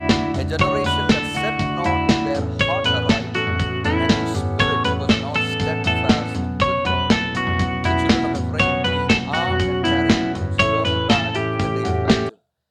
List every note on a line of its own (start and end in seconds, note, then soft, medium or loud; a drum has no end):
0.00 0.60 D3 medium
0.00 0.09 D4 medium
0.00 0.09 E4 medium
0.00 0.30 E4 medium
0.00 0.09 F#4 medium
0.09 0.30 D2 medium
0.09 0.32 D4 medium
0.09 0.32 E4 medium
0.09 0.32 F#4 loud
0.09 kick loud
0.09 snare loud
0.09 closed hi-hat loud
0.34 0.55 C#2 medium
0.34 0.57 D4 medium
0.34 0.57 E4 soft
0.34 0.57 F#4 medium
0.34 closed hi-hat medium
0.34 floor tom medium
0.59 0.80 D2 loud
0.59 1.31 D3 medium
0.59 0.82 D4 medium
0.59 0.83 E4 medium
0.59 0.83 F#4 medium
0.59 0.86 C#5 loud
0.59 kick loud
0.59 closed hi-hat medium
0.84 1.05 D2 medium
0.84 1.07 D4 medium
0.84 1.07 E4 medium
0.84 1.07 F#4 medium
0.84 1.11 B4 medium
0.84 closed hi-hat medium
0.84 floor tom medium
1.09 1.30 D2 medium
1.09 1.32 D4 medium
1.09 1.33 E4 medium
1.09 1.33 A4 medium
1.09 1.36 A4 medium
1.09 kick medium
1.09 snare loud
1.09 closed hi-hat medium
1.34 1.55 D2 medium
1.34 1.57 D4 medium
1.34 1.57 E4 medium
1.34 1.57 F#4 medium
1.34 1.85 F#4 medium
1.34 closed hi-hat medium
1.59 1.80 D2 medium
1.59 1.82 D4 medium
1.59 1.82 E4 soft
1.59 1.82 F#4 medium
1.59 kick medium
1.59 closed hi-hat medium
1.84 2.05 D2 medium
1.84 2.07 D4 medium
1.84 2.08 E4 medium
1.84 2.32 E4 medium
1.84 2.08 F#4 medium
1.84 closed hi-hat medium
1.84 floor tom medium
2.09 2.30 D2 medium
2.09 2.32 D4 medium
2.09 2.32 E4 medium
2.09 2.33 F#4 loud
2.09 kick loud
2.09 snare loud
2.09 closed hi-hat medium
2.34 2.76 A1 loud
2.34 3.06 A2 soft
2.34 2.80 B3 medium
2.34 2.80 C#4 medium
2.34 2.80 A4 medium
2.34 closed hi-hat medium
2.34 floor tom medium
2.59 2.85 C#5 loud
2.59 kick loud
2.59 closed hi-hat medium
2.84 3.05 A1 loud
2.84 3.08 B3 medium
2.84 3.08 C#4 medium
2.84 3.08 A4 medium
2.84 3.10 B4 medium
2.84 closed hi-hat medium
2.84 floor tom medium
3.09 3.30 A1 medium
3.09 3.33 B3 medium
3.09 3.33 C#4 medium
3.09 3.17 A4 medium
3.09 3.33 A4 medium
3.09 kick loud
3.09 snare loud
3.09 closed hi-hat medium
3.35 3.55 A1 medium
3.35 3.58 B3 medium
3.35 3.58 C#4 medium
3.35 3.85 F#4 medium
3.35 3.58 A4 medium
3.35 closed hi-hat medium
3.47 floor tom medium
3.59 3.80 A1 medium
3.59 3.82 B3 medium
3.59 3.82 C#4 medium
3.59 3.83 A4 medium
3.59 kick medium
3.59 closed hi-hat medium
3.84 4.05 A1 medium
3.84 4.07 B3 medium
3.84 4.07 C#4 medium
3.84 4.32 E4 medium
3.84 4.08 A4 loud
3.84 closed hi-hat medium
3.84 floor tom medium
4.09 4.30 A1 medium
4.09 4.33 B3 medium
4.09 4.33 C#4 medium
4.09 4.33 A4 medium
4.09 kick loud
4.09 snare medium
4.09 closed hi-hat medium
4.34 4.55 G1 medium
4.34 5.05 A2 soft
4.34 4.57 B3 medium
4.34 4.57 C#4 medium
4.34 4.57 G4 medium
4.34 closed hi-hat medium
4.34 floor tom medium
4.59 4.80 A1 medium
4.59 4.83 B3 medium
4.59 4.82 C#4 medium
4.59 4.83 A4 medium
4.59 4.85 C#5 loud
4.59 kick loud
4.59 closed hi-hat medium
4.84 5.05 A1 medium
4.84 5.07 B3 medium
4.84 5.07 C#4 medium
4.84 5.07 A4 medium
4.84 4.92 B4 medium
4.84 closed hi-hat medium
4.84 floor tom medium
5.09 5.30 A1 medium
5.09 5.33 B3 medium
5.09 5.33 C#4 medium
5.09 5.33 A4 medium
5.09 5.17 A4 medium
5.09 kick medium
5.09 snare loud
5.09 closed hi-hat medium
5.34 5.56 A1 medium
5.34 5.58 B3 medium
5.34 5.58 C#4 medium
5.34 5.58 A4 medium
5.34 5.82 A4 medium
5.34 closed hi-hat medium
5.60 5.80 A1 loud
5.60 5.83 B3 medium
5.60 5.83 C#4 medium
5.60 5.83 A4 medium
5.60 kick medium
5.60 closed hi-hat medium
5.84 6.05 A1 medium
5.84 6.08 B3 medium
5.84 6.08 C#4 medium
5.84 6.08 E4 medium
5.84 6.33 A4 medium
5.84 closed hi-hat medium
5.84 floor tom medium
6.09 6.30 A1 medium
6.09 6.33 B3 medium
6.09 6.33 C#4 medium
6.09 6.33 A4 loud
6.09 kick loud
6.09 snare loud
6.09 closed hi-hat medium
6.34 6.76 B1 medium
6.34 7.06 B2 soft
6.34 6.81 B3 medium
6.34 6.81 C#4 medium
6.34 6.81 F#4 medium
6.34 closed hi-hat medium
6.34 floor tom medium
6.60 6.86 C#5 medium
6.60 kick loud
6.60 closed hi-hat medium
6.84 7.05 B1 medium
6.84 7.07 B3 medium
6.84 7.08 C#4 medium
6.84 7.08 F#4 medium
6.84 7.09 B4 medium
6.84 closed hi-hat medium
6.84 floor tom medium
7.10 7.30 B1 medium
7.10 7.33 B3 medium
7.10 7.33 C#4 soft
7.10 7.33 E4 medium
7.10 7.34 A4 medium
7.10 kick loud
7.10 snare loud
7.10 closed hi-hat medium
7.35 7.55 B1 medium
7.35 7.58 B3 medium
7.35 7.58 C#4 medium
7.35 7.58 F#4 medium
7.35 7.85 F#4 medium
7.35 closed hi-hat medium
7.47 floor tom medium
7.59 7.80 B1 medium
7.59 7.82 B3 medium
7.59 7.83 C#4 medium
7.59 7.83 F#4 medium
7.59 kick medium
7.59 closed hi-hat medium
7.84 8.06 B1 medium
7.84 8.07 B3 medium
7.84 8.07 C#4 medium
7.84 8.32 E4 medium
7.84 8.08 F#4 loud
7.84 closed hi-hat medium
7.84 floor tom medium
8.09 8.30 B1 medium
8.09 8.32 B3 medium
8.09 8.32 C#4 medium
8.09 8.33 F#4 loud
8.09 kick loud
8.09 snare loud
8.09 closed hi-hat medium
8.34 8.56 A1 medium
8.34 9.06 B2 soft
8.34 8.57 B3 medium
8.34 8.57 C#4 soft
8.34 8.57 F#4 medium
8.34 closed hi-hat medium
8.34 floor tom medium
8.59 8.80 B1 loud
8.59 8.82 B3 medium
8.59 8.82 C#4 medium
8.59 8.83 F#4 medium
8.59 8.84 C#5 medium
8.59 kick loud
8.59 closed hi-hat medium
8.84 9.05 B1 medium
8.84 9.08 B3 medium
8.84 9.08 C#4 medium
8.84 9.08 F#4 medium
8.84 9.09 B4 medium
8.84 closed hi-hat medium
8.84 floor tom medium
9.09 9.30 B1 medium
9.09 9.32 B3 medium
9.09 9.33 C#4 medium
9.09 9.33 F#4 medium
9.09 9.16 A4 medium
9.09 kick loud
9.09 snare loud
9.09 closed hi-hat medium
9.34 9.55 B1 medium
9.34 9.57 B3 medium
9.34 9.58 C#4 medium
9.34 9.84 F#4 medium
9.34 9.58 F#4 medium
9.34 closed hi-hat medium
9.47 floor tom medium
9.59 9.80 B1 medium
9.59 9.82 B3 medium
9.59 9.82 C#4 medium
9.59 9.83 F#4 medium
9.59 kick medium
9.59 closed hi-hat medium
9.83 10.05 B1 medium
9.83 10.07 B3 medium
9.83 10.07 C#4 medium
9.83 10.31 E4 medium
9.83 10.07 E4 medium
9.83 closed hi-hat medium
9.83 floor tom medium
10.09 10.30 B1 medium
10.09 10.32 B3 medium
10.09 10.32 C#4 medium
10.09 10.32 F#4 loud
10.09 kick loud
10.09 snare loud
10.09 closed hi-hat medium
10.34 10.55 G1 medium
10.34 10.57 B3 medium
10.34 10.57 C#4 soft
10.34 10.57 F#4 medium
10.34 closed hi-hat medium
10.34 floor tom medium
10.59 10.80 A1 loud
10.59 11.31 A2 medium
10.59 10.82 A3 medium
10.59 10.82 C#4 medium
10.59 10.83 E4 medium
10.59 10.84 C#5 loud
10.59 kick loud
10.59 closed hi-hat medium
10.84 11.06 A1 medium
10.84 11.07 A3 medium
10.84 11.07 C#4 medium
10.84 11.07 E4 medium
10.84 11.09 B4 medium
10.84 closed hi-hat medium
10.84 floor tom medium
11.09 11.30 A1 medium
11.09 11.32 A3 medium
11.09 11.32 C#4 medium
11.09 11.33 E4 medium
11.09 11.36 A4 medium
11.09 kick loud
11.09 snare medium
11.09 closed hi-hat medium
11.34 11.56 A1 medium
11.34 11.57 A3 medium
11.34 11.57 C#4 medium
11.34 11.57 E4 medium
11.34 12.29 G4 medium
11.34 closed hi-hat medium
11.58 11.80 A1 loud
11.58 11.82 A3 medium
11.58 11.82 C#4 medium
11.58 11.82 G4 medium
11.58 kick medium
11.58 closed hi-hat medium
11.83 12.06 A1 medium
11.83 12.06 A3 medium
11.83 12.06 C#4 medium
11.83 12.07 F#4 medium
11.83 closed hi-hat medium
11.83 floor tom medium
12.08 12.29 A1 medium
12.08 12.29 A3 loud
12.08 12.29 C#4 loud
12.08 12.29 G4 loud
12.08 kick loud
12.08 snare loud
12.08 closed hi-hat loud